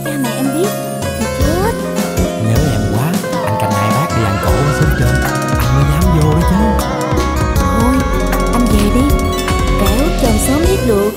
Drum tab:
HH |------------------------------------------------------------------------------------------------|------------------------------------------------------------------------------------------------|------------------------------------------------------------------------------------------------|x-----------x---x---x---x---x---x---x---x---x---x-----------------------x-----------x-----------|
CP |------------------------------------------------------------------------------------------------|------------------------------------------------------------------------------------------------|------------------------------------------------------------------------------------------------|------------------------------------------------x-----------------------------------------------|
SD |------------------------------------------------------------------------------------------------|------------------------------------------------------------------------------------------------|------------------------------------------------------------------------------------------------|------------------------------------------------o-----------------------------------------------|
BD |------------------------------------------------------------------------------------------------|------------------------------------------------------------------------------------------------|------------------------------------------------------------------------------------------------|o-----------------------------------------o-----------------o-----------------------------o-----|

HH |x-----------------------x-----------x-----------x-----------x-----------x-----------x-----------|x-----------x---x---x---x---x---x---x---x---x---x-----------------------x-----------x-----------|x-----------------------x-----------x--x--x--x--------------------------------------------------|
CP |------------------------------------------------x-----------------------------------------------|------------------------------------------------x-----------------------------------------------|------------------------------------------------------------------------------------------------|
SD |------------------------------------------------o-----------------------------------------------|------------------------------------------------o-----------------------------------------------|------------------------------------------------------------------------------------------------|
BD |o-----------------------------------------o-----------------o-----------o-----------o-----------|o-----------------------------------------o-----------------o-----------------------------o-----|o-----------------------------------------o-----------------------------------------------------|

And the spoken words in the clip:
cha mẹ em biết thì chết. Nhớ em quá anh canh hai bác đi ăn cổ sớm trên. Anh mới dám vô đó chứ. Thôi anh về đi. Kẻo chồng sớm biết được